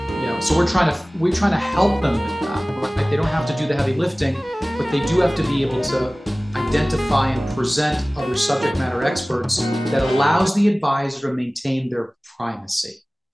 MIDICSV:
0, 0, Header, 1, 9, 480
1, 0, Start_track
1, 0, Tempo, 412655
1, 92, Time_signature, 4, 2, 24, 8
1, 12193, End_track
2, 0, Start_track
2, 0, Title_t, "Trumpet section"
2, 0, Program_c, 0, 61
2, 11155, Note_on_c, 0, 70, 90
2, 11157, Note_on_c, 0, 63, 87
2, 11163, Note_on_c, 0, 78, 100
2, 11169, Note_on_c, 0, 72, 90
2, 11592, Note_off_c, 0, 63, 0
2, 11592, Note_off_c, 0, 70, 0
2, 11596, Note_off_c, 0, 78, 0
2, 11599, Note_off_c, 0, 72, 0
2, 11635, Note_on_c, 0, 79, 111
2, 11638, Note_on_c, 0, 63, 91
2, 11638, Note_on_c, 0, 68, 91
2, 11640, Note_on_c, 0, 72, 97
2, 12072, Note_off_c, 0, 79, 0
2, 12073, Note_off_c, 0, 63, 0
2, 12073, Note_off_c, 0, 68, 0
2, 12074, Note_off_c, 0, 72, 0
2, 12124, Note_on_c, 0, 67, 95
2, 12124, Note_on_c, 0, 80, 117
2, 12126, Note_on_c, 0, 63, 97
2, 12126, Note_on_c, 0, 72, 97
2, 12193, Note_off_c, 0, 63, 0
2, 12193, Note_off_c, 0, 67, 0
2, 12193, Note_off_c, 0, 72, 0
2, 12193, Note_off_c, 0, 80, 0
2, 12193, End_track
3, 0, Start_track
3, 0, Title_t, "Tenor saxophone"
3, 0, Program_c, 1, 66
3, 0, Note_on_c, 1, 70, 110
3, 1018, Note_off_c, 1, 70, 0
3, 1869, Note_on_c, 1, 72, 104
3, 2062, Note_on_c, 1, 71, 94
3, 2080, Note_off_c, 1, 72, 0
3, 2339, Note_off_c, 1, 71, 0
3, 2346, Note_on_c, 1, 68, 107
3, 2528, Note_on_c, 1, 70, 111
3, 2545, Note_off_c, 1, 68, 0
3, 2833, Note_on_c, 1, 67, 98
3, 2850, Note_off_c, 1, 70, 0
3, 3018, Note_on_c, 1, 68, 103
3, 3035, Note_off_c, 1, 67, 0
3, 3785, Note_off_c, 1, 68, 0
3, 3796, Note_on_c, 1, 63, 98
3, 4384, Note_off_c, 1, 63, 0
3, 5057, Note_on_c, 1, 73, 89
3, 5151, Note_on_c, 1, 71, 113
3, 5169, Note_off_c, 1, 73, 0
3, 5280, Note_on_c, 1, 69, 99
3, 5298, Note_off_c, 1, 71, 0
3, 5403, Note_on_c, 1, 70, 96
3, 5421, Note_off_c, 1, 69, 0
3, 5526, Note_on_c, 1, 71, 111
3, 5544, Note_off_c, 1, 70, 0
3, 5636, Note_on_c, 1, 70, 107
3, 5653, Note_off_c, 1, 71, 0
3, 5728, Note_on_c, 1, 68, 90
3, 5745, Note_off_c, 1, 70, 0
3, 5797, Note_on_c, 1, 70, 102
3, 5815, Note_off_c, 1, 68, 0
3, 5883, Note_on_c, 1, 71, 101
3, 5901, Note_off_c, 1, 70, 0
3, 6010, Note_on_c, 1, 70, 92
3, 6027, Note_off_c, 1, 71, 0
3, 6110, Note_on_c, 1, 68, 105
3, 6128, Note_off_c, 1, 70, 0
3, 6243, Note_on_c, 1, 66, 92
3, 6260, Note_off_c, 1, 68, 0
3, 6352, Note_on_c, 1, 65, 93
3, 6369, Note_off_c, 1, 66, 0
3, 6484, Note_on_c, 1, 56, 65
3, 6501, Note_off_c, 1, 65, 0
3, 6589, Note_on_c, 1, 59, 92
3, 6607, Note_off_c, 1, 56, 0
3, 6733, Note_on_c, 1, 63, 98
3, 6751, Note_off_c, 1, 59, 0
3, 6814, Note_off_c, 1, 63, 0
3, 6847, Note_on_c, 1, 65, 94
3, 7023, Note_off_c, 1, 65, 0
3, 7626, Note_on_c, 1, 65, 104
3, 7820, Note_on_c, 1, 66, 94
3, 7837, Note_off_c, 1, 65, 0
3, 8107, Note_off_c, 1, 66, 0
3, 8122, Note_on_c, 1, 68, 116
3, 8261, Note_off_c, 1, 68, 0
3, 9542, Note_on_c, 1, 66, 106
3, 9733, Note_on_c, 1, 68, 105
3, 9751, Note_off_c, 1, 66, 0
3, 10024, Note_off_c, 1, 68, 0
3, 10034, Note_on_c, 1, 70, 117
3, 10126, Note_off_c, 1, 70, 0
3, 12193, End_track
4, 0, Start_track
4, 0, Title_t, "Trombone section"
4, 0, Program_c, 2, 61
4, 5667, Note_on_c, 2, 54, 101
4, 5672, Note_on_c, 2, 70, 119
4, 5674, Note_on_c, 2, 59, 96
4, 5674, Note_on_c, 2, 61, 91
4, 6290, Note_off_c, 2, 54, 0
4, 6292, Note_off_c, 2, 70, 0
4, 6293, Note_off_c, 2, 59, 0
4, 6293, Note_off_c, 2, 61, 0
4, 6634, Note_on_c, 2, 71, 110
4, 6641, Note_on_c, 2, 53, 100
4, 6641, Note_on_c, 2, 61, 88
4, 6650, Note_on_c, 2, 63, 93
4, 7254, Note_off_c, 2, 71, 0
4, 7257, Note_off_c, 2, 53, 0
4, 7257, Note_off_c, 2, 61, 0
4, 7261, Note_off_c, 2, 63, 0
4, 7754, Note_on_c, 2, 66, 84
4, 7755, Note_on_c, 2, 70, 102
4, 7762, Note_on_c, 2, 63, 80
4, 7768, Note_on_c, 2, 56, 88
4, 7971, Note_off_c, 2, 66, 0
4, 7972, Note_off_c, 2, 70, 0
4, 7976, Note_off_c, 2, 63, 0
4, 7980, Note_off_c, 2, 56, 0
4, 9506, Note_on_c, 2, 72, 114
4, 9507, Note_on_c, 2, 66, 96
4, 9508, Note_on_c, 2, 58, 102
4, 9512, Note_on_c, 2, 65, 97
4, 9627, Note_off_c, 2, 66, 0
4, 9627, Note_off_c, 2, 72, 0
4, 9628, Note_off_c, 2, 58, 0
4, 9630, Note_off_c, 2, 65, 0
4, 10482, Note_on_c, 2, 72, 124
4, 10487, Note_on_c, 2, 65, 99
4, 10487, Note_on_c, 2, 66, 91
4, 10491, Note_on_c, 2, 58, 105
4, 10597, Note_off_c, 2, 72, 0
4, 10600, Note_off_c, 2, 65, 0
4, 10600, Note_off_c, 2, 66, 0
4, 10602, Note_off_c, 2, 58, 0
4, 12193, End_track
5, 0, Start_track
5, 0, Title_t, "Grand piano"
5, 0, Program_c, 3, 0
5, 91, Note_on_c, 3, 56, 73
5, 98, Note_on_c, 3, 63, 71
5, 99, Note_on_c, 3, 60, 62
5, 106, Note_on_c, 3, 65, 65
5, 107, Note_on_c, 3, 68, 79
5, 554, Note_off_c, 3, 56, 0
5, 558, Note_off_c, 3, 60, 0
5, 558, Note_off_c, 3, 63, 0
5, 561, Note_off_c, 3, 65, 0
5, 562, Note_off_c, 3, 68, 0
5, 576, Note_on_c, 3, 56, 68
5, 579, Note_on_c, 3, 63, 62
5, 580, Note_on_c, 3, 60, 63
5, 584, Note_on_c, 3, 65, 61
5, 585, Note_on_c, 3, 68, 75
5, 854, Note_off_c, 3, 56, 0
5, 855, Note_off_c, 3, 60, 0
5, 855, Note_off_c, 3, 63, 0
5, 858, Note_off_c, 3, 65, 0
5, 858, Note_off_c, 3, 68, 0
5, 2013, Note_on_c, 3, 56, 66
5, 2016, Note_on_c, 3, 63, 62
5, 2017, Note_on_c, 3, 59, 60
5, 2023, Note_on_c, 3, 64, 63
5, 2028, Note_on_c, 3, 66, 72
5, 2740, Note_off_c, 3, 56, 0
5, 2742, Note_off_c, 3, 59, 0
5, 2742, Note_off_c, 3, 63, 0
5, 2746, Note_off_c, 3, 64, 0
5, 2748, Note_off_c, 3, 66, 0
5, 2805, Note_on_c, 3, 56, 72
5, 2808, Note_on_c, 3, 58, 67
5, 2812, Note_on_c, 3, 63, 70
5, 2814, Note_on_c, 3, 61, 68
5, 2817, Note_on_c, 3, 66, 81
5, 2956, Note_off_c, 3, 56, 0
5, 2957, Note_off_c, 3, 58, 0
5, 2959, Note_off_c, 3, 63, 0
5, 2960, Note_off_c, 3, 61, 0
5, 2961, Note_off_c, 3, 66, 0
5, 3930, Note_on_c, 3, 58, 65
5, 3937, Note_on_c, 3, 59, 59
5, 3938, Note_on_c, 3, 61, 61
5, 3938, Note_on_c, 3, 66, 69
5, 3940, Note_on_c, 3, 63, 58
5, 4211, Note_off_c, 3, 58, 0
5, 4214, Note_off_c, 3, 59, 0
5, 4214, Note_off_c, 3, 61, 0
5, 4214, Note_off_c, 3, 66, 0
5, 4215, Note_off_c, 3, 63, 0
5, 5849, Note_on_c, 3, 58, 62
5, 5855, Note_on_c, 3, 59, 55
5, 5855, Note_on_c, 3, 61, 60
5, 5860, Note_on_c, 3, 63, 57
5, 5862, Note_on_c, 3, 66, 70
5, 6130, Note_off_c, 3, 58, 0
5, 6133, Note_off_c, 3, 59, 0
5, 6133, Note_off_c, 3, 61, 0
5, 6136, Note_off_c, 3, 63, 0
5, 6136, Note_off_c, 3, 66, 0
5, 8556, Note_on_c, 3, 56, 73
5, 8558, Note_on_c, 3, 58, 69
5, 8563, Note_on_c, 3, 61, 73
5, 8564, Note_on_c, 3, 63, 69
5, 8571, Note_on_c, 3, 66, 83
5, 8712, Note_off_c, 3, 56, 0
5, 8712, Note_off_c, 3, 58, 0
5, 8715, Note_off_c, 3, 61, 0
5, 8716, Note_off_c, 3, 63, 0
5, 8719, Note_off_c, 3, 66, 0
5, 10005, Note_on_c, 3, 54, 71
5, 10007, Note_on_c, 3, 58, 70
5, 10012, Note_on_c, 3, 60, 69
5, 10016, Note_on_c, 3, 63, 67
5, 10019, Note_on_c, 3, 65, 81
5, 10156, Note_off_c, 3, 54, 0
5, 10158, Note_off_c, 3, 58, 0
5, 10160, Note_off_c, 3, 60, 0
5, 10162, Note_off_c, 3, 63, 0
5, 10163, Note_off_c, 3, 65, 0
5, 10481, Note_on_c, 3, 54, 80
5, 10483, Note_on_c, 3, 58, 72
5, 10488, Note_on_c, 3, 65, 93
5, 10490, Note_on_c, 3, 60, 77
5, 10491, Note_on_c, 3, 63, 74
5, 10634, Note_off_c, 3, 54, 0
5, 10635, Note_off_c, 3, 58, 0
5, 10638, Note_off_c, 3, 65, 0
5, 10639, Note_off_c, 3, 60, 0
5, 10639, Note_off_c, 3, 63, 0
5, 12193, End_track
6, 0, Start_track
6, 0, Title_t, "Trombone section"
6, 0, Program_c, 4, 61
6, 11129, Note_on_c, 4, 63, 90
6, 11129, Note_on_c, 4, 66, 92
6, 11131, Note_on_c, 4, 60, 92
6, 11578, Note_off_c, 4, 63, 0
6, 11578, Note_off_c, 4, 66, 0
6, 11579, Note_off_c, 4, 60, 0
6, 11614, Note_on_c, 4, 63, 95
6, 11617, Note_on_c, 4, 60, 100
6, 11620, Note_on_c, 4, 68, 96
6, 12061, Note_off_c, 4, 63, 0
6, 12062, Note_off_c, 4, 60, 0
6, 12064, Note_off_c, 4, 68, 0
6, 12100, Note_on_c, 4, 56, 89
6, 12104, Note_on_c, 4, 51, 96
6, 12106, Note_on_c, 4, 48, 95
6, 12193, Note_off_c, 4, 48, 0
6, 12193, Note_off_c, 4, 51, 0
6, 12193, Note_off_c, 4, 56, 0
6, 12193, End_track
7, 0, Start_track
7, 0, Title_t, "Upright bass"
7, 0, Program_c, 5, 32
7, 89, Note_on_c, 5, 41, 95
7, 556, Note_off_c, 5, 41, 0
7, 571, Note_on_c, 5, 39, 98
7, 860, Note_off_c, 5, 39, 0
7, 1045, Note_on_c, 5, 41, 94
7, 1514, Note_off_c, 5, 41, 0
7, 1531, Note_on_c, 5, 39, 101
7, 1996, Note_off_c, 5, 39, 0
7, 2008, Note_on_c, 5, 37, 89
7, 2475, Note_off_c, 5, 37, 0
7, 2486, Note_on_c, 5, 40, 93
7, 2954, Note_off_c, 5, 40, 0
7, 2962, Note_on_c, 5, 42, 95
7, 3432, Note_off_c, 5, 42, 0
7, 3438, Note_on_c, 5, 44, 96
7, 3907, Note_off_c, 5, 44, 0
7, 3914, Note_on_c, 5, 47, 87
7, 4388, Note_off_c, 5, 47, 0
7, 4399, Note_on_c, 5, 44, 94
7, 4870, Note_off_c, 5, 44, 0
7, 4883, Note_on_c, 5, 42, 89
7, 5176, Note_off_c, 5, 42, 0
7, 5359, Note_on_c, 5, 39, 96
7, 5830, Note_off_c, 5, 39, 0
7, 5837, Note_on_c, 5, 32, 94
7, 6305, Note_off_c, 5, 32, 0
7, 6312, Note_on_c, 5, 34, 95
7, 6783, Note_off_c, 5, 34, 0
7, 6790, Note_on_c, 5, 37, 94
7, 7089, Note_off_c, 5, 37, 0
7, 7281, Note_on_c, 5, 32, 102
7, 7752, Note_off_c, 5, 32, 0
7, 7763, Note_on_c, 5, 30, 94
7, 8233, Note_off_c, 5, 30, 0
7, 8245, Note_on_c, 5, 32, 92
7, 8714, Note_off_c, 5, 32, 0
7, 8721, Note_on_c, 5, 34, 96
7, 9016, Note_off_c, 5, 34, 0
7, 9203, Note_on_c, 5, 37, 104
7, 9497, Note_off_c, 5, 37, 0
7, 9681, Note_on_c, 5, 44, 93
7, 10152, Note_off_c, 5, 44, 0
7, 10160, Note_on_c, 5, 41, 104
7, 10455, Note_off_c, 5, 41, 0
7, 10651, Note_on_c, 5, 42, 98
7, 11118, Note_off_c, 5, 42, 0
7, 11131, Note_on_c, 5, 46, 106
7, 11598, Note_off_c, 5, 46, 0
7, 11620, Note_on_c, 5, 44, 90
7, 12083, Note_off_c, 5, 44, 0
7, 12094, Note_on_c, 5, 43, 94
7, 12193, Note_off_c, 5, 43, 0
7, 12193, End_track
8, 0, Start_track
8, 0, Title_t, "Muted upright bass strokes"
8, 878, Note_on_c, 9, 29, 47
8, 994, Note_off_c, 9, 29, 0
8, 5192, Note_on_c, 9, 29, 42
8, 5309, Note_off_c, 9, 29, 0
8, 7109, Note_on_c, 9, 29, 44
8, 7225, Note_off_c, 9, 29, 0
8, 9037, Note_on_c, 9, 29, 43
8, 9153, Note_off_c, 9, 29, 0
8, 9516, Note_on_c, 9, 29, 46
8, 9633, Note_off_c, 9, 29, 0
8, 10476, Note_on_c, 9, 29, 47
8, 10592, Note_off_c, 9, 29, 0
8, 12193, End_track
9, 0, Start_track
9, 0, Title_t, "Drums"
9, 96, Note_on_c, 9, 51, 70
9, 213, Note_off_c, 9, 51, 0
9, 576, Note_on_c, 9, 44, 65
9, 576, Note_on_c, 9, 51, 84
9, 578, Note_on_c, 9, 38, 75
9, 693, Note_off_c, 9, 44, 0
9, 693, Note_off_c, 9, 51, 0
9, 694, Note_off_c, 9, 38, 0
9, 881, Note_on_c, 9, 36, 64
9, 998, Note_off_c, 9, 36, 0
9, 1053, Note_on_c, 9, 51, 69
9, 1170, Note_off_c, 9, 51, 0
9, 1526, Note_on_c, 9, 44, 69
9, 1526, Note_on_c, 9, 51, 74
9, 1527, Note_on_c, 9, 38, 82
9, 1642, Note_off_c, 9, 44, 0
9, 1642, Note_off_c, 9, 51, 0
9, 1643, Note_off_c, 9, 38, 0
9, 2002, Note_on_c, 9, 51, 76
9, 2118, Note_off_c, 9, 51, 0
9, 2480, Note_on_c, 9, 44, 71
9, 2481, Note_on_c, 9, 47, 55
9, 2596, Note_off_c, 9, 44, 0
9, 2598, Note_off_c, 9, 47, 0
9, 2641, Note_on_c, 9, 38, 62
9, 2757, Note_off_c, 9, 38, 0
9, 2803, Note_on_c, 9, 38, 81
9, 2920, Note_off_c, 9, 38, 0
9, 2962, Note_on_c, 9, 38, 79
9, 3079, Note_off_c, 9, 38, 0
9, 3121, Note_on_c, 9, 47, 79
9, 3237, Note_off_c, 9, 47, 0
9, 3283, Note_on_c, 9, 38, 105
9, 3399, Note_off_c, 9, 38, 0
9, 3443, Note_on_c, 9, 44, 55
9, 3444, Note_on_c, 9, 38, 65
9, 3559, Note_off_c, 9, 44, 0
9, 3560, Note_off_c, 9, 38, 0
9, 3757, Note_on_c, 9, 36, 80
9, 3757, Note_on_c, 9, 49, 86
9, 3873, Note_off_c, 9, 36, 0
9, 3873, Note_off_c, 9, 49, 0
9, 4405, Note_on_c, 9, 44, 73
9, 4405, Note_on_c, 9, 51, 80
9, 4406, Note_on_c, 9, 38, 80
9, 4521, Note_off_c, 9, 44, 0
9, 4521, Note_off_c, 9, 51, 0
9, 4522, Note_off_c, 9, 38, 0
9, 4885, Note_on_c, 9, 51, 75
9, 5001, Note_off_c, 9, 51, 0
9, 5370, Note_on_c, 9, 44, 71
9, 5370, Note_on_c, 9, 51, 86
9, 5371, Note_on_c, 9, 38, 83
9, 5486, Note_off_c, 9, 44, 0
9, 5486, Note_off_c, 9, 51, 0
9, 5487, Note_off_c, 9, 38, 0
9, 5680, Note_on_c, 9, 51, 57
9, 5796, Note_off_c, 9, 51, 0
9, 5854, Note_on_c, 9, 51, 70
9, 5971, Note_off_c, 9, 51, 0
9, 6324, Note_on_c, 9, 44, 73
9, 6324, Note_on_c, 9, 51, 82
9, 6325, Note_on_c, 9, 38, 83
9, 6440, Note_off_c, 9, 44, 0
9, 6440, Note_off_c, 9, 51, 0
9, 6441, Note_off_c, 9, 38, 0
9, 6638, Note_on_c, 9, 51, 54
9, 6754, Note_off_c, 9, 51, 0
9, 6802, Note_on_c, 9, 51, 72
9, 6918, Note_off_c, 9, 51, 0
9, 7281, Note_on_c, 9, 44, 70
9, 7281, Note_on_c, 9, 51, 81
9, 7283, Note_on_c, 9, 38, 85
9, 7398, Note_off_c, 9, 44, 0
9, 7398, Note_off_c, 9, 51, 0
9, 7399, Note_off_c, 9, 38, 0
9, 7592, Note_on_c, 9, 51, 52
9, 7709, Note_off_c, 9, 51, 0
9, 7761, Note_on_c, 9, 51, 73
9, 7877, Note_off_c, 9, 51, 0
9, 8248, Note_on_c, 9, 44, 73
9, 8248, Note_on_c, 9, 51, 84
9, 8249, Note_on_c, 9, 38, 83
9, 8364, Note_off_c, 9, 44, 0
9, 8364, Note_off_c, 9, 51, 0
9, 8365, Note_off_c, 9, 38, 0
9, 8559, Note_on_c, 9, 51, 57
9, 8675, Note_off_c, 9, 51, 0
9, 8727, Note_on_c, 9, 51, 68
9, 8843, Note_off_c, 9, 51, 0
9, 9215, Note_on_c, 9, 44, 60
9, 9215, Note_on_c, 9, 51, 85
9, 9216, Note_on_c, 9, 38, 88
9, 9331, Note_off_c, 9, 44, 0
9, 9331, Note_off_c, 9, 51, 0
9, 9332, Note_off_c, 9, 38, 0
9, 9526, Note_on_c, 9, 51, 57
9, 9642, Note_off_c, 9, 51, 0
9, 9697, Note_on_c, 9, 51, 79
9, 9814, Note_off_c, 9, 51, 0
9, 10175, Note_on_c, 9, 44, 63
9, 10175, Note_on_c, 9, 51, 88
9, 10176, Note_on_c, 9, 38, 89
9, 10291, Note_off_c, 9, 44, 0
9, 10291, Note_off_c, 9, 51, 0
9, 10292, Note_off_c, 9, 38, 0
9, 10488, Note_on_c, 9, 51, 57
9, 10605, Note_off_c, 9, 51, 0
9, 10821, Note_on_c, 9, 48, 67
9, 10937, Note_off_c, 9, 48, 0
9, 10978, Note_on_c, 9, 47, 88
9, 11094, Note_off_c, 9, 47, 0
9, 11144, Note_on_c, 9, 44, 57
9, 11145, Note_on_c, 9, 38, 85
9, 11260, Note_off_c, 9, 44, 0
9, 11261, Note_off_c, 9, 38, 0
9, 11306, Note_on_c, 9, 38, 91
9, 11423, Note_off_c, 9, 38, 0
9, 11458, Note_on_c, 9, 38, 108
9, 11574, Note_off_c, 9, 38, 0
9, 11622, Note_on_c, 9, 36, 86
9, 11626, Note_on_c, 9, 49, 91
9, 11738, Note_off_c, 9, 36, 0
9, 11743, Note_off_c, 9, 49, 0
9, 12096, Note_on_c, 9, 44, 68
9, 12096, Note_on_c, 9, 51, 89
9, 12193, Note_off_c, 9, 44, 0
9, 12193, Note_off_c, 9, 51, 0
9, 12193, End_track
0, 0, End_of_file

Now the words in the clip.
yeah, so we're trying to we're trying to help them with that, right? They don't have to do the heavy lifting, but they do have to be able to identify and present other subject matter experts that allows the advisor to maintain their primacy.